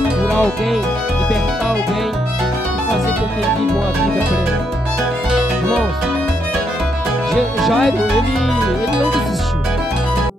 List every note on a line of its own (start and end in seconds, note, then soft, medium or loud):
0.00 0.18 E4 medium
0.05 0.42 E1 loud
0.05 0.54 E2 loud
0.05 0.10 A3 medium
0.05 0.17 D#5 medium
0.10 0.30 B3 medium
0.17 0.43 E4 medium
0.17 0.32 B4 medium
0.30 0.43 E3 medium
0.30 0.44 G#3 medium
0.30 0.83 B3 medium
0.30 0.44 B3 medium
0.30 0.42 E4 loud
0.30 0.45 C#5 loud
0.44 0.57 B3 soft
0.44 0.56 E4 medium
0.44 0.58 A4 medium
0.56 0.94 B1 medium
0.56 1.06 B2 medium
0.56 0.69 E4 medium
0.56 0.67 G#4 medium
0.65 0.75 B4 medium
0.70 0.95 E4 medium
0.70 0.85 E5 medium
0.82 1.07 E3 medium
0.82 1.08 G#3 medium
0.82 1.08 B3 medium
0.82 1.08 B3 loud
0.82 1.08 E4 loud
0.82 0.95 G#5 loud
0.96 1.21 E4 medium
0.96 1.10 F#5 loud
1.08 1.47 E1 medium
1.08 1.58 E2 medium
1.08 1.46 B3 medium
1.08 1.49 G#5 loud
1.22 1.34 E4 medium
1.34 1.47 E3 medium
1.34 1.47 G#3 medium
1.34 1.48 B3 medium
1.34 1.47 E4 medium
1.34 1.46 E4 medium
1.47 1.61 B3 soft
1.47 1.60 E4 medium
1.47 1.62 F#5 loud
1.60 1.99 B1 medium
1.60 2.10 B2 medium
1.60 1.73 E4 medium
1.60 1.74 E5 medium
1.74 1.99 E4 medium
1.74 1.82 G#4 loud
1.87 1.99 E3 medium
1.87 2.00 G#3 medium
1.87 2.00 B3 medium
1.87 2.13 B3 medium
1.87 1.99 E4 loud
2.00 2.13 B3 soft
2.00 2.12 E4 medium
2.00 2.13 E4 medium
2.13 2.50 B1 loud
2.13 2.62 B2 medium
2.13 2.50 D#4 medium
2.26 2.41 E5 medium
2.38 2.51 F#3 medium
2.38 2.51 B3 medium
2.38 2.52 D#4 medium
2.38 2.50 F#4 loud
2.38 2.75 A4 medium
2.38 2.51 F#5 loud
2.51 2.88 B3 medium
2.51 2.65 D#4 medium
2.51 2.64 F#4 medium
2.51 2.66 G5 loud
2.64 2.87 C#2 medium
2.64 3.14 F#2 medium
2.64 3.01 F#4 medium
2.64 2.79 F#5 medium
2.78 3.14 A4 medium
2.78 2.92 A5 loud
2.90 3.13 B1 medium
2.90 3.03 F#3 medium
2.90 3.03 B3 medium
2.90 3.17 B3 medium
2.90 3.03 D#4 medium
2.90 3.02 F#4 loud
2.90 3.03 G#5 medium
3.03 3.16 D#4 soft
3.03 3.16 F#4 medium
3.03 3.17 F#4 medium
3.03 3.18 F#5 medium
3.16 3.54 A1 loud
3.16 3.66 A2 medium
3.16 3.42 A3 medium
3.16 3.28 E5 medium
3.29 3.66 E4 medium
3.29 3.44 D#5 medium
3.42 3.55 E3 medium
3.42 3.52 A3 medium
3.42 3.55 A3 medium
3.42 3.79 A3 medium
3.42 3.55 C#4 medium
3.42 3.52 E4 medium
3.42 3.54 E4 medium
3.42 3.57 C#5 medium
3.42 3.52 C#5 loud
3.42 3.52 A5 medium
3.55 3.81 C#4 medium
3.55 3.69 C#4 soft
3.55 3.68 E4 medium
3.55 3.70 B4 medium
3.69 4.06 E1 medium
3.69 4.18 E2 medium
3.69 4.05 E4 medium
3.69 4.08 C#5 medium
3.82 4.18 C#4 medium
3.94 4.19 E3 medium
3.94 4.04 A3 medium
3.94 4.19 A3 medium
3.94 4.20 C#4 medium
3.94 4.04 E4 medium
3.94 4.20 E4 loud
3.94 4.04 C#5 loud
3.94 4.04 A5 loud
4.08 4.20 E4 medium
4.08 4.23 D#5 loud
4.20 4.58 E1 loud
4.20 4.70 E2 medium
4.20 4.26 A3 medium
4.20 4.47 E5 medium
4.26 4.45 B3 medium
4.33 4.58 E4 medium
4.46 4.59 E3 medium
4.46 4.59 G#3 medium
4.46 4.55 B3 medium
4.46 4.98 B3 medium
4.46 4.59 B3 medium
4.46 4.55 E4 medium
4.46 4.58 E4 loud
4.46 4.56 B4 medium
4.46 4.56 G#5 medium
4.59 4.72 B3 medium
4.59 4.72 E4 medium
4.59 4.71 E4 medium
4.72 5.10 B1 medium
4.72 5.22 B2 medium
4.72 4.84 E4 medium
4.85 5.10 E4 medium
4.85 4.99 A5 loud
4.97 5.22 E3 medium
4.97 5.23 G#3 medium
4.97 5.07 B3 medium
4.97 5.24 B3 medium
4.97 5.23 B3 loud
4.97 5.07 E4 medium
4.97 5.23 E4 loud
4.97 5.08 B4 loud
4.97 5.11 G#5 medium
4.97 5.08 G#5 loud
5.11 5.24 E4 medium
5.11 5.26 F5 loud
5.23 5.62 B1 loud
5.23 5.73 B2 medium
5.23 5.29 A3 medium
5.23 5.39 F#5 loud
5.29 5.49 B3 medium
5.37 5.74 F#4 medium
5.37 5.51 E5 loud
5.49 5.62 F#3 medium
5.49 5.59 B3 medium
5.49 5.62 B3 medium
5.49 5.87 B3 medium
5.49 5.63 D#4 medium
5.49 5.59 F#4 medium
5.49 5.61 F#4 loud
5.49 5.62 D#5 loud
5.49 5.59 D#5 medium
5.49 5.60 B5 loud
5.63 5.88 D#4 medium
5.63 5.76 D#4 soft
5.63 5.75 F#4 medium
5.63 5.77 C#5 loud
5.76 5.98 C#2 medium
5.76 6.01 G#2 medium
5.76 6.13 F#4 medium
5.76 5.89 D#5 loud
5.89 6.25 D#4 medium
5.89 6.03 F#4 medium
6.01 6.24 D#2 medium
6.01 6.27 F#2 medium
6.01 6.11 B3 loud
6.01 6.28 B3 medium
6.01 6.11 F#4 loud
6.01 6.16 B4 medium
6.01 6.11 D#5 loud
6.01 6.11 B5 loud
6.15 6.28 F#4 medium
6.15 6.30 D#5 loud
6.28 6.47 E2 loud
6.28 6.77 E2 medium
6.28 6.40 E4 medium
6.28 6.40 E5 loud
6.41 6.52 E4 medium
6.41 6.56 D#5 loud
6.53 6.76 D#2 medium
6.53 6.78 E3 medium
6.53 6.78 G#3 medium
6.53 6.63 B3 medium
6.53 6.79 B3 loud
6.53 6.78 E4 medium
6.53 6.63 E4 medium
6.53 6.79 E4 loud
6.53 6.63 B4 loud
6.53 6.66 C#5 loud
6.53 6.63 G#5 medium
6.67 7.03 B3 medium
6.67 6.81 C5 medium
6.80 7.02 C#2 medium
6.80 7.29 B2 medium
6.80 6.92 E4 medium
6.80 6.92 B4 loud
6.93 7.17 E4 medium
6.93 7.07 E4 medium
7.05 7.28 B1 medium
7.05 7.30 E3 loud
7.05 7.30 G#3 loud
7.05 7.14 B3 medium
7.05 7.31 B3 medium
7.05 7.31 B3 loud
7.05 7.15 E4 loud
7.05 7.31 E4 loud
7.05 7.18 G#4 medium
7.05 7.15 B4 loud
7.05 7.15 G#5 loud
7.18 7.31 E4 medium
7.18 7.32 B4 loud
7.31 7.50 A1 medium
7.31 7.81 A2 medium
7.31 7.68 A3 medium
7.31 7.70 C#5 medium
7.45 7.81 C#4 medium
7.57 7.80 A1 medium
7.57 7.70 E3 medium
7.57 7.66 A3 medium
7.57 7.70 A3 medium
7.57 7.71 C#4 medium
7.57 7.67 E4 medium
7.57 7.96 E4 medium
7.57 7.69 E4 medium
7.57 7.67 C#5 medium
7.57 7.67 A5 medium
7.70 7.83 C#4 soft
7.70 7.83 E4 medium
7.70 8.07 A4 medium
7.70 7.85 D#5 loud
7.83 8.06 G#1 medium
7.83 8.08 G#2 medium
7.83 8.20 A3 medium
7.83 7.96 E5 loud
7.96 8.48 E4 medium
7.96 8.11 F#5 loud
8.09 8.32 F#1 medium
8.09 8.34 F#2 medium
8.09 8.18 A3 medium
8.09 8.19 E4 medium
8.09 8.35 A4 medium
8.09 8.19 C#5 loud
8.09 8.22 G#5 loud
8.09 8.19 A5 medium
8.22 8.35 C#4 medium
8.22 8.37 F5 loud
8.35 8.73 E1 loud
8.35 8.85 E2 medium
8.35 8.87 B3 medium
8.35 8.48 F#5 medium
8.48 8.60 E4 medium
8.48 8.56 B5 loud
8.60 8.74 E3 medium
8.60 8.74 G#3 loud
8.60 8.70 B3 medium
8.60 8.74 B3 loud
8.60 8.70 E4 medium
8.60 8.73 E4 medium
8.60 8.70 B4 medium
8.60 8.71 G#5 medium
8.74 8.87 B3 medium
8.74 8.86 E4 medium
8.74 8.99 E4 medium
8.74 8.89 G5 medium
8.87 9.25 B1 medium
8.87 9.37 B2 medium
8.87 8.93 A3 medium
8.87 9.00 G#5 loud
8.93 9.13 B3 medium
9.00 9.12 E4 medium
9.00 9.13 B5 loud
9.12 9.25 E3 medium
9.12 9.26 G#3 medium
9.12 9.22 B3 loud
9.12 9.26 B3 loud
9.12 9.25 E4 medium
9.12 9.22 E4 loud
9.12 9.24 E4 loud
9.12 9.22 B4 loud
9.12 9.23 G#5 loud
9.25 9.39 B3 medium
9.25 9.38 E4 medium
9.25 9.62 E4 medium
9.39 9.76 E1 medium
9.39 9.88 E2 medium
9.39 9.75 B3 medium
9.64 9.77 E3 medium
9.64 9.78 G#3 medium
9.64 9.74 B3 medium
9.64 9.78 B3 medium
9.64 9.77 E4 medium
9.64 9.74 E4 medium
9.64 9.76 E4 medium
9.64 9.74 B4 loud
9.64 9.74 G#5 loud
9.77 9.91 B3 soft
9.77 9.90 E4 medium
9.77 10.03 E4 medium
9.77 9.93 G5 loud
9.91 10.28 B1 medium
9.91 10.30 B2 medium
9.91 9.96 A3 medium
9.91 10.04 G#5 loud
9.96 10.17 B3 medium
10.04 10.16 E4 medium
10.04 10.16 B5 loud
10.16 10.29 E3 medium
10.16 10.29 G#3 loud
10.16 10.29 B3 loud
10.16 10.26 B3 medium
10.16 10.28 E4 loud
10.16 10.26 E4 medium
10.16 10.29 E4 medium
10.16 10.26 B4 medium
10.16 10.26 G#5 loud